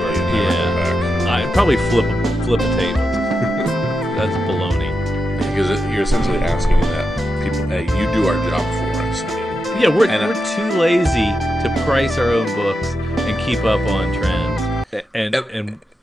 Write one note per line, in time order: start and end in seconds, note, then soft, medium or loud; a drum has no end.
0.00 1.51 F3 medium
0.00 1.03 A3 medium
0.00 0.42 F4 medium
0.00 1.51 F4 medium
0.00 1.51 G4 medium
0.00 1.51 A4 medium
0.00 1.04 C5 loud
0.14 1.39 F2 medium
0.14 closed hi-hat medium
0.50 0.81 A4 medium
0.50 snare loud
0.50 closed hi-hat medium
0.50 shaker medium
0.85 1.16 G4 medium
0.85 closed hi-hat medium
0.85 shaker soft
1.01 1.35 B3 medium
1.01 1.37 D5 medium
1.20 1.82 F4 medium
1.20 closed hi-hat medium
1.36 1.53 A3 medium
1.36 1.53 C5 medium
1.53 2.79 A1 medium
1.53 2.30 G3 medium
1.53 4.66 A3 medium
1.53 4.66 C4 medium
1.53 4.66 E4 medium
1.53 4.66 G4 medium
1.53 2.29 B4 loud
1.53 kick loud
1.53 closed hi-hat medium
1.53 shaker medium
1.90 2.21 E4 medium
1.90 snare soft
1.90 closed hi-hat soft
2.24 2.56 D4 medium
2.24 snare loud
2.24 closed hi-hat medium
2.60 2.97 A3 medium
2.60 3.22 C4 medium
2.60 2.97 C5 medium
2.60 snare medium
2.60 shaker soft
2.78 snare medium
2.96 3.66 C4 medium
2.96 3.66 E5 medium
2.96 kick loud
2.96 shaker soft
3.13 high tom medium
3.30 3.61 D4 medium
3.30 high tom medium
3.64 4.27 E4 medium
3.64 4.04 C5 medium
3.64 mid tom medium
3.64 shaker medium
3.69 4.06 A3 medium
3.83 mid tom medium
4.02 4.73 E3 medium
4.02 4.73 A4 medium
4.02 shaker soft
4.18 floor tom medium
4.35 4.66 C4 medium
4.35 floor tom medium
4.52 floor tom medium
4.70 5.95 G1 medium
4.70 7.84 G3 medium
4.70 5.41 G3 medium
4.70 7.84 D4 soft
4.70 5.01 E4 medium
4.70 7.83 F4 soft
4.70 7.83 B4 medium
4.70 5.41 B4 medium
4.70 kick medium
4.70 closed hi-hat medium
5.06 5.37 D4 medium
5.06 closed hi-hat soft
5.41 6.09 D3 medium
5.41 6.03 D4 medium
5.41 6.08 G4 medium
5.41 snare loud
5.41 closed hi-hat medium
5.76 closed hi-hat soft
6.11 6.50 D3 medium
6.11 6.43 D4 medium
6.11 6.50 G4 medium
6.11 closed hi-hat medium
6.46 7.09 G1 medium
6.46 6.87 F3 medium
6.46 6.77 F4 medium
6.46 6.85 A4 medium
6.46 closed hi-hat medium
6.82 7.22 B3 medium
6.82 7.13 D4 medium
6.82 7.20 D5 medium
6.82 snare medium
6.82 closed hi-hat medium
7.16 7.79 D2 medium
7.16 7.48 F4 medium
7.16 7.61 B4 medium
7.16 snare soft
7.16 closed hi-hat medium
7.20 7.62 G3 medium
7.51 8.14 D4 medium
7.51 closed hi-hat medium
7.88 9.12 A1 medium
7.88 11.01 A3 medium
7.88 8.61 A3 medium
7.88 11.01 A4 medium
7.88 8.60 C5 medium
7.88 11.02 C5 soft
7.88 11.01 E5 medium
7.88 kick medium
7.88 closed hi-hat medium
8.22 8.85 C4 medium
8.22 closed hi-hat soft
8.58 9.30 E3 medium
8.58 9.29 A4 medium
8.58 snare medium
8.58 closed hi-hat medium
8.93 9.24 C4 medium
8.93 closed hi-hat medium
9.28 9.63 E3 medium
9.28 9.91 E4 medium
9.28 9.62 A4 medium
9.28 closed hi-hat medium
9.64 10.00 A3 medium
9.64 10.01 C5 medium
9.64 closed hi-hat medium
9.99 10.72 A3 medium
9.99 10.30 C4 medium
9.99 10.71 D5 medium
9.99 snare loud
9.99 closed hi-hat medium
10.35 10.66 E4 medium
10.35 closed hi-hat medium
10.70 11.06 C4 medium
10.70 11.01 E4 medium
10.70 11.05 E5 medium
10.70 snare soft
10.70 closed hi-hat medium
11.04 12.30 E1 medium
11.04 14.18 E3 medium
11.04 14.18 E4 medium
11.04 11.36 E4 medium
11.04 11.39 E4 medium
11.04 14.18 G4 medium
11.04 14.18 D5 medium
11.04 11.38 G5 loud
11.04 kick medium
11.04 closed hi-hat medium
11.40 11.71 D4 medium
11.40 11.80 E4 medium
11.40 11.77 G5 medium
11.40 closed hi-hat soft
11.75 12.14 B3 medium
11.75 12.38 D4 medium
11.75 12.12 E5 loud
11.75 snare medium
11.75 closed hi-hat medium
12.10 12.50 B3 medium
12.10 12.46 D5 medium
12.10 closed hi-hat medium
12.45 12.91 G3 medium
12.45 12.78 D4 medium
12.45 12.89 B4 medium
12.45 closed hi-hat medium
12.81 13.44 E1 medium
12.81 13.13 E4 medium
12.81 closed hi-hat medium
13.16 13.55 B3 medium
13.16 13.49 D4 medium
13.16 13.53 D5 medium
13.16 snare loud
13.16 closed hi-hat medium
13.52 14.14 B1 medium
13.52 14.24 G3 medium
13.52 13.84 E4 medium
13.52 14.24 B4 medium
13.52 closed hi-hat medium
13.88 14.50 D4 medium
13.88 closed hi-hat medium
14.23 14.84 A1 medium
14.23 14.60 A3 medium
14.23 14.84 A3 medium
14.23 14.84 E4 medium
14.23 14.84 G4 medium
14.23 14.59 C5 medium
14.23 14.84 C5 medium
14.23 kick medium
14.23 closed hi-hat medium
14.58 14.84 E3 medium
14.58 14.84 C4 medium
14.58 14.84 G4 medium
14.58 closed hi-hat medium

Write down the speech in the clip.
immediately and never yeah, come back. I'd probably flip a flip a table. That's baloney. Because you're essentially asking that people, hey, you do our job for us. I mean, Yeah, we're we're too lazy to price our own books and keep up on trends, A- and and